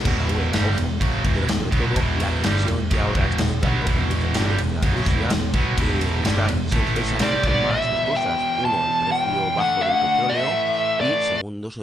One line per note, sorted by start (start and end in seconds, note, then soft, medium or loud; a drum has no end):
0.04 0.50 E1 medium
0.04 0.52 E2 medium
0.04 0.52 B2 medium
0.04 0.52 E3 medium
0.04 kick loud
0.04 ride medium
0.04 splash medium
0.29 ride medium
0.53 0.75 G1 medium
0.53 0.76 G2 medium
0.53 0.76 D3 medium
0.53 0.77 G3 loud
0.53 snare loud
0.53 ride medium
0.77 0.99 E1 medium
0.77 0.96 E2 medium
0.77 0.96 B2 medium
0.77 ride medium
1.01 1.23 F#1 medium
1.01 1.24 F#2 medium
1.01 1.24 C#3 medium
1.01 1.25 F#3 medium
1.01 kick loud
1.01 ride medium
1.25 1.47 E1 medium
1.25 1.48 E2 medium
1.25 1.48 B2 medium
1.25 1.49 E3 loud
1.25 kick loud
1.25 ride medium
1.49 1.71 E1 medium
1.49 1.68 E2 medium
1.49 1.68 B2 medium
1.49 snare loud
1.49 ride medium
1.72 1.95 B1 medium
1.72 1.96 B2 medium
1.72 1.96 F#3 medium
1.72 1.97 B3 medium
1.72 kick medium
1.72 ride medium
1.96 2.41 E1 medium
1.96 2.43 E2 medium
1.96 2.44 B2 medium
1.96 2.44 E3 loud
1.96 kick loud
1.96 ride loud
2.20 ride medium
2.43 2.66 G1 medium
2.43 2.67 G2 medium
2.43 2.67 D3 medium
2.43 2.68 G3 loud
2.43 snare loud
2.43 ride medium
2.67 2.90 E1 medium
2.67 2.86 E2 medium
2.67 2.87 B2 medium
2.67 ride medium
2.91 3.14 F#1 medium
2.91 3.14 F#2 medium
2.91 3.15 C#3 loud
2.91 3.15 F#3 medium
2.91 kick loud
2.91 ride medium
3.15 3.37 E1 medium
3.15 3.38 E2 medium
3.15 3.39 B2 medium
3.15 3.39 E3 medium
3.15 kick loud
3.15 ride medium
3.38 3.62 E1 medium
3.38 3.58 E2 medium
3.38 3.59 B2 medium
3.38 snare loud
3.38 ride medium
3.63 3.85 B1 medium
3.63 3.86 B2 medium
3.63 3.87 F#3 medium
3.63 3.87 B3 medium
3.63 kick loud
3.63 ride medium
3.87 4.31 E1 loud
3.87 4.34 E2 medium
3.87 4.35 B2 medium
3.87 4.35 E3 loud
3.87 kick loud
3.87 ride medium
4.11 ride medium
4.34 4.57 G1 medium
4.34 4.59 G2 medium
4.34 4.59 D3 medium
4.34 4.59 G3 medium
4.34 snare loud
4.34 ride medium
4.58 4.81 E1 medium
4.58 4.79 E2 medium
4.58 4.79 B2 medium
4.58 ride medium
4.82 5.04 F#1 medium
4.82 5.05 F#2 loud
4.82 5.06 C#3 medium
4.82 5.06 F#3 medium
4.82 kick loud
4.82 ride medium
4.96 snare soft
5.05 5.28 E1 medium
5.05 5.29 E2 medium
5.05 5.29 B2 medium
5.05 5.29 E3 medium
5.05 kick loud
5.05 ride medium
5.29 5.52 E1 medium
5.29 5.50 E2 medium
5.29 5.50 B2 medium
5.29 snare loud
5.29 ride medium
5.54 5.76 B1 medium
5.54 5.76 B2 medium
5.54 5.77 F#3 medium
5.54 5.78 B3 medium
5.54 kick medium
5.54 ride medium
5.77 6.22 E1 medium
5.77 6.24 E2 medium
5.77 6.24 B2 loud
5.77 6.25 E3 medium
5.77 kick loud
5.77 ride loud
6.01 ride medium
6.24 6.47 G1 medium
6.24 6.48 G2 loud
6.24 6.49 D3 medium
6.24 6.49 G3 medium
6.24 snare loud
6.24 ride medium
6.48 6.71 E1 medium
6.48 6.69 E2 medium
6.48 6.69 B2 medium
6.48 ride medium
6.72 7.17 A1 medium
6.72 7.20 A2 medium
6.72 7.20 E3 medium
6.72 7.20 A3 medium
6.72 kick loud
6.72 ride medium
6.85 snare soft
6.96 ride medium
7.19 7.42 C2 medium
7.19 7.44 C3 medium
7.19 7.44 G3 medium
7.19 7.44 C4 medium
7.19 7.46 D5 medium
7.19 snare loud
7.19 ride medium
7.43 7.66 B1 medium
7.43 7.67 B2 medium
7.43 7.67 F#3 medium
7.43 7.68 B3 loud
7.43 kick loud
7.43 ride medium
7.47 7.68 D5 medium
7.67 9.56 E2 medium
7.67 9.57 B2 medium
7.67 9.57 E3 loud
7.67 8.13 E5 medium
8.17 8.65 G5 medium
8.65 9.11 A5 medium
9.12 9.60 G5 medium
9.57 10.27 D3 loud
9.57 10.28 A3 loud
9.57 10.29 D4 loud
9.57 9.81 F#5 loud
9.83 10.31 F#5 loud
10.29 11.41 A2 loud
10.29 11.41 E3 loud
10.29 11.41 A3 loud
10.29 11.00 E5 medium
11.01 11.41 D5 loud